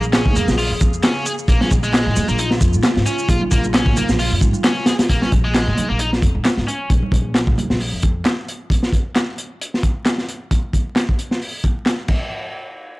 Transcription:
Already playing: A#1 C#3 A#3 G#4
0.03 shaker
0.13 C#4, snare, clap, closed hi-hat, shaker
0.26 A#2, kick, low conga
0.35 F2 A#3, closed hi-hat, high conga, low conga, shaker
0.48 A#1, snare, shaker
0.58 F4, open hi-hat, shaker
0.70 F2
0.81 kick, closed hi-hat, shaker
0.93 shaker
1.03 C#4, snare, clap, closed hi-hat, shaker
1.26 G#4, closed hi-hat, shaker
1.39 shaker
1.48 A#1 A#3 F4, kick, closed hi-hat, shaker
1.61 C#4, snare, high conga
1.71 A#1, kick, closed hi-hat, shaker
1.83 G#3, shaker
1.94 snare, clap, closed hi-hat, shaker
2.06 A#2, low conga
2.16 F2, closed hi-hat, high conga, low conga, shaker
2.28 A#1 A#3, shaker
2.39 D#4, closed hi-hat, shaker
2.51 snare
2.61 F2, kick, closed hi-hat, shaker
2.73 A#2, shaker
2.83 snare, clap, closed hi-hat, shaker
2.97 G#2, snare
3.06 C#4, closed hi-hat, shaker
3.19 shaker
3.29 A#1 F4, kick, closed hi-hat, shaker
3.41 high conga
3.51 A#1 A#3, kick, closed hi-hat, shaker
3.64 high conga, shaker
3.74 C#4, snare, clap, closed hi-hat, shaker
3.86 A#2, kick, low conga
3.97 F2 A#3, closed hi-hat, high conga, low conga, shaker
4.09 A#1, snare, shaker
4.19 F4, open hi-hat, shaker
4.32 F2
4.41 G#2, kick, closed hi-hat, shaker
4.53 high conga, shaker
4.64 C#4, snare, clap, closed hi-hat, shaker
4.86 G#4, snare, closed hi-hat, shaker
4.99 snare, closed hi-hat, shaker
5.09 A#1 A#3, kick, closed hi-hat
5.22 C#4, snare, high conga
5.32 A#1, kick, closed hi-hat
5.44 G#3
5.54 snare, clap, closed hi-hat
5.67 A#2, low conga
5.77 F2, closed hi-hat, high conga, low conga
5.90 A#1 A#3
5.99 D#4, closed hi-hat
6.13 snare
6.22 F2, kick, closed hi-hat
6.35 A#2
6.45 snare, clap, closed hi-hat
6.57 G#2, snare
6.68 C#4, closed hi-hat
6.90 A#1, kick, closed hi-hat
7.02 high conga
7.12 A#1, kick, closed hi-hat
7.35 snare, clap, closed hi-hat
7.47 A#2, kick, low conga
7.58 F2, closed hi-hat, high conga, low conga
7.70 A#1, snare
7.80 open hi-hat
7.93 F2
8.02 kick, closed hi-hat
8.25 snare, clap, closed hi-hat
8.48 closed hi-hat
8.70 kick, closed hi-hat
8.83 snare
8.92 kick, closed hi-hat
9.16 snare, clap, closed hi-hat
9.38 closed hi-hat
9.61 closed hi-hat
9.74 snare
9.83 kick, closed hi-hat
10.06 snare, clap, closed hi-hat
10.18 snare
10.29 closed hi-hat
10.51 kick, closed hi-hat
10.73 kick, closed hi-hat
10.96 snare, clap, closed hi-hat
11.09 kick
11.19 closed hi-hat
11.31 snare
11.42 open hi-hat
11.64 kick, closed hi-hat
11.86 snare, clap, closed hi-hat
12.08 kick, crash

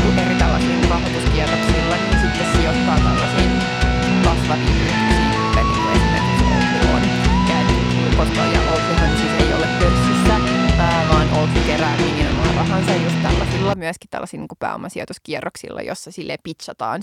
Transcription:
Already playing: B2 F#5
0.00 F#3 B3
0.17 B3, ride
0.21 F#3
0.39 kick, ride
0.59 B3, ride
0.64 F#3
0.82 B2 F#3, kick, snare, ride
0.87 B3
1.06 ride
1.26 A2 E3 A3, kick, ride
1.46 A3 E5, ride
1.52 E3
1.67 A2 E5, kick, snare, ride
1.72 E3 A3
1.90 A3, ride
1.95 E3
2.12 G#5, kick, ride
2.26 F#5
2.30 A3
2.34 E3, ride
2.45 E5
2.52 A2 E3 F#5, kick, snare, ride
2.58 A3
2.73 F#3 B3, ride
2.77 B2
2.93 B2 F#3, kick, ride
2.98 B3 D#5
3.15 B3 D#5, ride
3.19 F#3 F#5
3.37 B2 F#3, kick, snare, ride
3.42 B3
3.59 B3, ride
3.63 F#3
3.81 kick, ride
4.02 B3, ride
4.07 F#3
4.24 B2 F#3, kick, snare, ride
4.29 B3
4.45 ride
4.66 A2 E3, kick, crash
4.72 A3
4.87 A3, ride
4.93 E3 A5
5.09 A2 E3, kick, snare, ride
5.15 A3
5.29 A3, ride
5.34 E3 C#6
5.53 C#6, kick, ride
5.73 A3, ride
5.77 E3 B5
5.94 A2 E3, kick, snare, ride
6.00 A3 A5
6.17 F#3 B3, ride
6.21 B2 B5
6.37 B2 F#3, kick, ride
6.42 B3 G#5
6.59 B3, ride
6.65 F#3
6.81 B2 F#3 F#5, kick, snare, ride
6.87 B3
7.03 B3, ride
7.08 F#3 F#5
7.24 B5, kick, ride
7.46 B3, ride
7.51 F#3
7.66 B2 F#3, kick, snare, ride
7.71 B3
7.91 ride
8.09 A2 E3, kick, ride
8.15 A3
8.31 A3, ride
8.36 E3 E5
8.50 A2 E3
8.54 A3, kick, snare, ride
8.58 E5
8.72 A3, ride
8.78 E3
8.98 G#5, kick, ride
9.08 F#5
9.18 A3, ride
9.24 E3
9.29 E5
9.39 A2 F#5, kick, snare, ride
9.43 E3 A3
9.60 B3, ride
9.64 B2 F#3
9.80 B2 D#5, kick, ride
9.85 F#3 B3
10.03 B3, ride
10.10 F#3
10.25 B2 F#3 D#5, kick, snare, ride
10.30 B3
10.46 B3 E5, ride
10.50 F#3
10.66 E2 B2, kick, ride
10.70 E3
10.89 E3, ride
10.94 B2
11.03 D#5
11.09 E2 B2, kick, snare, ride
11.14 E3
11.34 ride
11.53 E2 B2, kick, snare, crash
11.58 E3
11.75 B2 E3, ride
11.96 E2 B2, snare, ride
12.00 E3
12.17 B2 E3, kick
12.22 E2, ride
12.32 kick
12.39 E2 B2
12.43 E3, kick, snare, ride
12.60 E3
12.65 B2, ride
12.83 E2 B2
12.88 E3, snare, ride
13.04 E3
13.09 B2, ride
13.25 E2 B2
13.29 E3, kick, snare, ride
13.47 E3, ride
13.53 B2
13.69 E2

